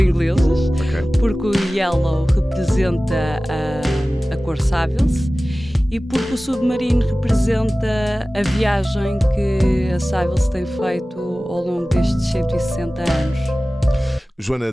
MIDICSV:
0, 0, Header, 1, 5, 480
1, 0, Start_track
1, 0, Tempo, 769231
1, 235, Time_signature, 6, 3, 24, 8
1, 8856, End_track
2, 0, Start_track
2, 0, Title_t, "FM electric piano"
2, 0, Program_c, 0, 5
2, 0, Control_c, 0, 64, 127
2, 0, Note_on_c, 0, 60, 76
2, 0, Note_on_c, 0, 64, 71
2, 0, Note_on_c, 0, 67, 74
2, 0, Note_on_c, 0, 71, 90
2, 204, Note_off_c, 0, 60, 0
2, 210, Note_off_c, 0, 64, 0
2, 219, Note_off_c, 0, 67, 0
2, 222, Note_on_c, 0, 60, 79
2, 225, Note_off_c, 0, 71, 0
2, 239, Note_on_c, 0, 64, 68
2, 244, Control_c, 0, 64, 0
2, 252, Note_on_c, 0, 66, 69
2, 269, Note_on_c, 0, 70, 67
2, 293, Note_off_c, 0, 70, 0
2, 309, Note_on_c, 0, 71, 86
2, 341, Control_c, 0, 64, 127
2, 1201, Note_on_c, 0, 72, 65
2, 1213, Note_off_c, 0, 71, 0
2, 1312, Note_off_c, 0, 72, 0
2, 1330, Note_on_c, 0, 74, 72
2, 1551, Note_off_c, 0, 74, 0
2, 1569, Note_on_c, 0, 76, 60
2, 1644, Note_off_c, 0, 60, 0
2, 1652, Note_off_c, 0, 64, 0
2, 1659, Note_off_c, 0, 66, 0
2, 1678, Note_on_c, 0, 48, 53
2, 1682, Control_c, 0, 64, 0
2, 1682, Note_on_c, 0, 55, 44
2, 1687, Note_on_c, 0, 59, 61
2, 1688, Note_on_c, 0, 69, 85
2, 1787, Control_c, 0, 64, 127
2, 1790, Note_off_c, 0, 76, 0
2, 1929, Note_off_c, 0, 69, 0
2, 1938, Note_on_c, 0, 72, 83
2, 2039, Note_off_c, 0, 72, 0
2, 2055, Note_on_c, 0, 71, 69
2, 2168, Note_off_c, 0, 71, 0
2, 2178, Note_on_c, 0, 69, 74
2, 2414, Note_off_c, 0, 69, 0
2, 2418, Note_on_c, 0, 67, 71
2, 2630, Note_off_c, 0, 67, 0
2, 3092, Note_off_c, 0, 48, 0
2, 3094, Note_off_c, 0, 55, 0
2, 3096, Note_off_c, 0, 59, 0
2, 3122, Note_on_c, 0, 48, 51
2, 3123, Control_c, 0, 64, 0
2, 3126, Note_on_c, 0, 52, 47
2, 3130, Note_on_c, 0, 54, 51
2, 3131, Note_on_c, 0, 59, 63
2, 3227, Control_c, 0, 64, 127
2, 3438, Note_off_c, 0, 48, 0
2, 3440, Note_off_c, 0, 52, 0
2, 3442, Note_off_c, 0, 54, 0
2, 3443, Note_off_c, 0, 59, 0
2, 3840, Note_on_c, 0, 69, 80
2, 4076, Note_on_c, 0, 72, 84
2, 4085, Note_off_c, 0, 69, 0
2, 4198, Note_on_c, 0, 71, 78
2, 4199, Note_off_c, 0, 72, 0
2, 4308, Note_off_c, 0, 71, 0
2, 4313, Note_on_c, 0, 69, 82
2, 4559, Note_on_c, 0, 48, 56
2, 4559, Note_on_c, 0, 76, 92
2, 4562, Note_off_c, 0, 69, 0
2, 4562, Note_on_c, 0, 55, 53
2, 4564, Control_c, 0, 64, 0
2, 4565, Note_on_c, 0, 59, 57
2, 4668, Control_c, 0, 64, 127
2, 4780, Note_off_c, 0, 76, 0
2, 5252, Note_off_c, 0, 48, 0
2, 5254, Note_off_c, 0, 55, 0
2, 5255, Note_off_c, 0, 59, 0
2, 5522, Note_on_c, 0, 76, 88
2, 5642, Note_off_c, 0, 76, 0
2, 5647, Note_on_c, 0, 74, 74
2, 5698, Note_off_c, 0, 74, 0
2, 5765, Note_on_c, 0, 72, 82
2, 5997, Note_on_c, 0, 48, 52
2, 5997, Note_on_c, 0, 52, 51
2, 6002, Control_c, 0, 64, 0
2, 6002, Note_on_c, 0, 54, 50
2, 6003, Note_on_c, 0, 59, 66
2, 6007, Note_off_c, 0, 72, 0
2, 6011, Note_on_c, 0, 71, 87
2, 6111, Control_c, 0, 64, 127
2, 6250, Note_off_c, 0, 71, 0
2, 6253, Note_on_c, 0, 74, 71
2, 6367, Note_off_c, 0, 74, 0
2, 6374, Note_on_c, 0, 72, 73
2, 6477, Note_off_c, 0, 72, 0
2, 6493, Note_on_c, 0, 71, 78
2, 6731, Note_off_c, 0, 71, 0
2, 6733, Note_on_c, 0, 69, 80
2, 6948, Note_off_c, 0, 69, 0
2, 6975, Note_on_c, 0, 71, 81
2, 7212, Note_off_c, 0, 71, 0
2, 7218, Note_on_c, 0, 72, 71
2, 7319, Note_off_c, 0, 72, 0
2, 7349, Note_on_c, 0, 74, 66
2, 7411, Note_off_c, 0, 48, 0
2, 7411, Note_off_c, 0, 52, 0
2, 7414, Note_off_c, 0, 54, 0
2, 7414, Note_off_c, 0, 59, 0
2, 7441, Note_on_c, 0, 48, 55
2, 7443, Control_c, 0, 64, 0
2, 7446, Note_on_c, 0, 55, 54
2, 7449, Note_on_c, 0, 59, 56
2, 7455, Note_off_c, 0, 74, 0
2, 7465, Note_on_c, 0, 76, 100
2, 7541, Control_c, 0, 64, 127
2, 7697, Note_off_c, 0, 76, 0
2, 7701, Note_on_c, 0, 71, 70
2, 7757, Note_off_c, 0, 48, 0
2, 7760, Note_off_c, 0, 55, 0
2, 7762, Note_off_c, 0, 59, 0
2, 7811, Note_off_c, 0, 71, 0
2, 7815, Note_on_c, 0, 72, 77
2, 7917, Note_off_c, 0, 72, 0
2, 7934, Note_on_c, 0, 74, 74
2, 8168, Note_on_c, 0, 76, 94
2, 8171, Note_off_c, 0, 74, 0
2, 8255, Note_off_c, 0, 76, 0
2, 8414, Note_on_c, 0, 72, 89
2, 8652, Note_off_c, 0, 72, 0
2, 8659, Note_on_c, 0, 74, 86
2, 8856, Note_off_c, 0, 74, 0
2, 8856, End_track
3, 0, Start_track
3, 0, Title_t, "Fingered electric bass"
3, 0, Program_c, 1, 33
3, 0, Note_on_c, 1, 36, 84
3, 212, Note_off_c, 1, 36, 0
3, 244, Note_on_c, 1, 38, 125
3, 717, Note_off_c, 1, 38, 0
3, 717, Note_on_c, 1, 33, 95
3, 932, Note_off_c, 1, 33, 0
3, 1205, Note_on_c, 1, 36, 79
3, 1655, Note_off_c, 1, 36, 0
3, 1680, Note_on_c, 1, 33, 102
3, 2373, Note_off_c, 1, 33, 0
3, 2405, Note_on_c, 1, 36, 84
3, 2855, Note_off_c, 1, 36, 0
3, 2876, Note_on_c, 1, 36, 71
3, 3092, Note_off_c, 1, 36, 0
3, 3121, Note_on_c, 1, 38, 105
3, 4313, Note_on_c, 1, 31, 71
3, 4322, Note_off_c, 1, 38, 0
3, 4530, Note_off_c, 1, 31, 0
3, 4557, Note_on_c, 1, 33, 102
3, 5251, Note_off_c, 1, 33, 0
3, 5287, Note_on_c, 1, 36, 80
3, 5736, Note_off_c, 1, 36, 0
3, 5753, Note_on_c, 1, 36, 70
3, 5970, Note_off_c, 1, 36, 0
3, 5999, Note_on_c, 1, 38, 110
3, 6717, Note_off_c, 1, 38, 0
3, 7443, Note_on_c, 1, 33, 107
3, 8134, Note_off_c, 1, 33, 0
3, 8166, Note_on_c, 1, 36, 81
3, 8616, Note_off_c, 1, 36, 0
3, 8634, Note_on_c, 1, 36, 69
3, 8850, Note_off_c, 1, 36, 0
3, 8856, End_track
4, 0, Start_track
4, 0, Title_t, "Muted fingered electric bass strokes"
4, 967, Note_on_c, 9, 29, 44
4, 1029, Note_off_c, 9, 29, 0
4, 8856, End_track
5, 0, Start_track
5, 0, Title_t, "Drums"
5, 236, Note_on_c, 9, 36, 110
5, 239, Note_on_c, 9, 42, 69
5, 299, Note_off_c, 9, 36, 0
5, 301, Note_off_c, 9, 42, 0
5, 485, Note_on_c, 9, 42, 53
5, 548, Note_off_c, 9, 42, 0
5, 712, Note_on_c, 9, 36, 96
5, 717, Note_on_c, 9, 42, 46
5, 774, Note_off_c, 9, 36, 0
5, 780, Note_off_c, 9, 42, 0
5, 955, Note_on_c, 9, 42, 72
5, 966, Note_on_c, 9, 38, 100
5, 1017, Note_off_c, 9, 42, 0
5, 1028, Note_off_c, 9, 38, 0
5, 1198, Note_on_c, 9, 42, 48
5, 1261, Note_off_c, 9, 42, 0
5, 1429, Note_on_c, 9, 36, 90
5, 1429, Note_on_c, 9, 42, 50
5, 1491, Note_off_c, 9, 36, 0
5, 1491, Note_off_c, 9, 42, 0
5, 1674, Note_on_c, 9, 36, 100
5, 1677, Note_on_c, 9, 42, 55
5, 1737, Note_off_c, 9, 36, 0
5, 1739, Note_off_c, 9, 42, 0
5, 1919, Note_on_c, 9, 42, 45
5, 1981, Note_off_c, 9, 42, 0
5, 2157, Note_on_c, 9, 42, 41
5, 2219, Note_off_c, 9, 42, 0
5, 2391, Note_on_c, 9, 42, 66
5, 2402, Note_on_c, 9, 38, 96
5, 2453, Note_off_c, 9, 42, 0
5, 2464, Note_off_c, 9, 38, 0
5, 2635, Note_on_c, 9, 42, 45
5, 2697, Note_off_c, 9, 42, 0
5, 2868, Note_on_c, 9, 36, 79
5, 2869, Note_on_c, 9, 42, 45
5, 2931, Note_off_c, 9, 36, 0
5, 2931, Note_off_c, 9, 42, 0
5, 3113, Note_on_c, 9, 36, 94
5, 3115, Note_on_c, 9, 42, 59
5, 3176, Note_off_c, 9, 36, 0
5, 3178, Note_off_c, 9, 42, 0
5, 3361, Note_on_c, 9, 42, 47
5, 3423, Note_off_c, 9, 42, 0
5, 3588, Note_on_c, 9, 36, 88
5, 3592, Note_on_c, 9, 42, 44
5, 3651, Note_off_c, 9, 36, 0
5, 3654, Note_off_c, 9, 42, 0
5, 3829, Note_on_c, 9, 42, 65
5, 3840, Note_on_c, 9, 38, 91
5, 3891, Note_off_c, 9, 42, 0
5, 3902, Note_off_c, 9, 38, 0
5, 4076, Note_on_c, 9, 42, 45
5, 4138, Note_off_c, 9, 42, 0
5, 4306, Note_on_c, 9, 36, 81
5, 4308, Note_on_c, 9, 42, 43
5, 4368, Note_off_c, 9, 36, 0
5, 4370, Note_off_c, 9, 42, 0
5, 4551, Note_on_c, 9, 36, 95
5, 4552, Note_on_c, 9, 42, 66
5, 4614, Note_off_c, 9, 36, 0
5, 4615, Note_off_c, 9, 42, 0
5, 4797, Note_on_c, 9, 42, 46
5, 4859, Note_off_c, 9, 42, 0
5, 5033, Note_on_c, 9, 42, 43
5, 5096, Note_off_c, 9, 42, 0
5, 5266, Note_on_c, 9, 42, 74
5, 5277, Note_on_c, 9, 38, 100
5, 5328, Note_off_c, 9, 42, 0
5, 5340, Note_off_c, 9, 38, 0
5, 5514, Note_on_c, 9, 42, 46
5, 5577, Note_off_c, 9, 42, 0
5, 5747, Note_on_c, 9, 36, 88
5, 5751, Note_on_c, 9, 42, 45
5, 5809, Note_off_c, 9, 36, 0
5, 5813, Note_off_c, 9, 42, 0
5, 5993, Note_on_c, 9, 36, 103
5, 5995, Note_on_c, 9, 42, 66
5, 6055, Note_off_c, 9, 36, 0
5, 6058, Note_off_c, 9, 42, 0
5, 6243, Note_on_c, 9, 42, 42
5, 6306, Note_off_c, 9, 42, 0
5, 6470, Note_on_c, 9, 36, 87
5, 6477, Note_on_c, 9, 42, 46
5, 6532, Note_off_c, 9, 36, 0
5, 6540, Note_off_c, 9, 42, 0
5, 7434, Note_on_c, 9, 36, 99
5, 7438, Note_on_c, 9, 42, 62
5, 7497, Note_off_c, 9, 36, 0
5, 7500, Note_off_c, 9, 42, 0
5, 7684, Note_on_c, 9, 42, 52
5, 7746, Note_off_c, 9, 42, 0
5, 7914, Note_on_c, 9, 42, 45
5, 7976, Note_off_c, 9, 42, 0
5, 8147, Note_on_c, 9, 42, 67
5, 8158, Note_on_c, 9, 38, 98
5, 8209, Note_off_c, 9, 42, 0
5, 8221, Note_off_c, 9, 38, 0
5, 8396, Note_on_c, 9, 42, 46
5, 8458, Note_off_c, 9, 42, 0
5, 8627, Note_on_c, 9, 36, 86
5, 8628, Note_on_c, 9, 42, 49
5, 8690, Note_off_c, 9, 36, 0
5, 8690, Note_off_c, 9, 42, 0
5, 8856, End_track
0, 0, End_of_file